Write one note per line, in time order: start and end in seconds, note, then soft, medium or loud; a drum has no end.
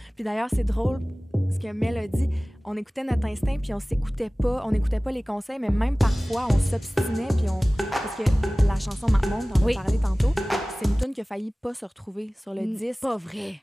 0.52 0.77 A1 medium
0.85 1.23 E2 loud
1.34 1.59 F#2 medium
1.82 1.95 E2 medium
2.14 2.39 D2 loud
3.11 3.36 C#2 medium
3.43 3.81 F#1 loud
3.92 4.17 E1 medium
4.40 4.53 F#1 medium
4.72 4.97 A1 loud
5.69 5.94 A1 medium
6.01 6.39 E2 loud
6.01 kick loud
6.01 crash loud
6.01 shaker medium
6.18 shaker medium
6.33 closed hi-hat medium
6.33 shaker medium
6.50 6.75 F#2 medium
6.50 kick loud
6.50 shaker medium
6.65 shaker medium
6.82 shaker medium
6.97 7.11 E2 medium
6.97 cross-stick loud
6.97 closed hi-hat medium
6.97 shaker medium
7.15 shaker medium
7.30 7.55 D2 loud
7.30 shaker medium
7.47 shaker medium
7.62 kick medium
7.62 closed hi-hat medium
7.62 shaker medium
7.79 cross-stick loud
7.79 shaker medium
7.94 clap medium
7.94 shaker medium
8.11 shaker medium
8.26 8.52 C#2 medium
8.26 kick loud
8.26 closed hi-hat medium
8.26 shaker medium
8.43 cross-stick medium
8.43 shaker medium
8.59 8.97 F#1 loud
8.59 kick loud
8.59 shaker medium
8.76 shaker medium
8.91 closed hi-hat medium
8.91 shaker soft
9.08 9.33 E1 medium
9.08 kick loud
9.08 shaker medium
9.23 cross-stick medium
9.23 shaker medium
9.40 shaker medium
9.55 9.69 F#1 medium
9.55 kick loud
9.55 closed hi-hat medium
9.55 shaker medium
9.73 shaker medium
9.88 10.13 A1 loud
9.88 shaker medium
10.05 shaker medium
10.20 kick medium
10.20 closed hi-hat medium
10.20 shaker medium
10.37 cross-stick loud
10.37 shaker medium
10.52 cross-stick medium
10.52 clap medium
10.52 shaker medium
10.69 shaker medium
10.84 11.03 A1 medium
10.84 closed hi-hat medium
10.84 shaker medium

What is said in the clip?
Puis d'ailleurs, c'est drôle ce que Mel a dit, on écoutait notre instinct puis on s'écoutait pas, on n'écoutait pas les conseils, mais même parfois on s'obstinait puis on parce que la chanson Ma Monde, on Oui. a parlé tantôt, c'est une tune qui a failli pas se retrouver sur le disque Pas vrai.